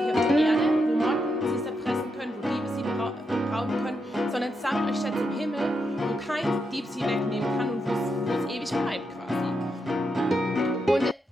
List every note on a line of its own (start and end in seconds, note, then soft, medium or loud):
0.00 0.18 F#4 loud
0.14 0.53 A#3 medium
0.14 0.54 D#4 medium
0.14 0.54 F4 medium
0.14 0.54 F#4 medium
0.14 0.29 A#4 medium
0.14 0.55 F5 loud
0.29 1.11 D#4 medium
0.55 0.78 A#3 medium
0.55 0.79 D#4 medium
0.55 0.79 F4 medium
0.55 0.79 F#4 medium
0.55 0.80 C#5 medium
1.00 1.39 A#3 medium
1.00 1.39 D#4 medium
1.00 1.40 F4 medium
1.00 1.40 F#4 medium
1.00 1.41 C#5 medium
1.41 1.57 G#2 medium
1.41 1.57 B3 medium
1.41 1.57 C#4 medium
1.41 1.58 F#4 medium
1.41 1.59 A#4 medium
1.86 1.98 G#2 medium
1.86 1.98 B3 medium
1.86 1.99 C#4 medium
1.86 1.99 F#4 medium
1.86 2.00 A#4 medium
2.43 2.82 G#2 medium
2.43 2.82 B3 medium
2.43 2.82 C#4 medium
2.43 2.83 D#4 medium
2.43 2.83 C#5 medium
2.83 3.06 G#2 medium
2.83 3.07 B3 medium
2.83 3.07 C#4 medium
2.83 3.08 F#4 medium
2.83 3.08 A#4 medium
3.29 3.67 G#2 medium
3.29 3.68 B3 medium
3.29 3.68 C#4 medium
3.29 3.69 D#4 medium
3.29 3.69 A#4 medium
3.69 3.85 G#3 medium
3.69 3.86 C#4 medium
3.69 3.86 D#4 medium
3.69 3.87 F4 medium
3.69 3.87 B4 medium
4.14 4.26 G#3 medium
4.14 4.27 C#4 medium
4.14 4.27 D#4 medium
4.14 4.28 F4 medium
4.14 4.28 B4 medium
4.71 5.10 G#3 medium
4.71 5.11 C#4 medium
4.71 5.11 D#4 medium
4.71 5.12 F4 medium
4.71 5.12 D#5 medium
5.12 5.35 G#3 medium
5.12 5.36 C#4 medium
5.12 5.36 D#4 medium
5.12 5.37 F4 medium
5.12 5.37 B4 medium
5.57 5.96 G#3 medium
5.57 5.96 C#4 medium
5.57 5.97 D#4 medium
5.57 5.97 F4 medium
5.57 5.98 B4 medium
5.98 6.14 C#3 medium
5.98 6.14 G#3 medium
5.98 6.15 C#4 medium
5.98 6.15 F4 medium
5.98 6.15 F#4 medium
5.98 6.16 A#4 medium
6.43 6.55 C#3 medium
6.43 6.55 G#3 medium
6.43 6.56 C#4 medium
6.43 6.56 F4 medium
6.43 6.57 F#4 medium
6.43 6.57 A#4 loud
7.00 7.39 C#3 medium
7.00 7.39 G#3 medium
7.00 7.40 C#4 medium
7.00 7.40 F4 medium
7.00 7.40 F#4 medium
7.00 7.41 D#5 medium
7.41 7.64 C#3 medium
7.41 7.64 G#3 medium
7.41 7.65 C#4 medium
7.41 7.65 F4 medium
7.41 7.65 F#4 medium
7.41 7.66 A#4 medium
7.86 8.25 C#3 medium
7.86 8.25 G#3 medium
7.86 8.25 C#4 medium
7.86 8.26 F4 medium
7.86 8.26 F#4 medium
7.86 8.26 A#4 medium
8.26 8.42 B2 medium
8.26 8.43 F#3 medium
8.26 8.43 C#4 medium
8.26 8.44 D#4 medium
8.26 8.44 F4 medium
8.26 8.44 A#4 medium
8.71 8.83 B2 medium
8.71 8.84 F#3 medium
8.71 8.84 C#4 medium
8.71 8.84 D#4 medium
8.71 8.85 F4 medium
8.71 8.85 A#4 loud
9.28 9.67 B2 medium
9.28 9.68 F#3 medium
9.28 9.68 C#4 medium
9.28 9.69 D#4 medium
9.28 9.69 F4 medium
9.28 9.69 C#5 medium
9.86 10.11 B2 medium
9.86 10.12 F#3 medium
9.86 10.12 C#4 medium
9.86 10.12 D#4 medium
9.86 10.13 F4 medium
9.86 10.13 A#4 medium
10.14 10.53 B2 medium
10.14 10.54 F#3 medium
10.14 10.54 C#4 medium
10.14 10.54 D#4 medium
10.14 10.55 F4 medium
10.14 10.55 G#4 medium
10.31 10.83 A#4 medium
10.55 10.71 B3 medium
10.55 10.72 D#4 medium
10.55 10.72 F#4 medium
10.55 10.73 A#4 medium
10.55 10.73 C#5 medium
10.87 10.95 G#4 medium
11.00 11.12 B3 loud
11.00 11.12 D#4 medium
11.00 11.12 F#4 medium
11.00 11.12 A#4 medium
11.00 11.12 C#5 loud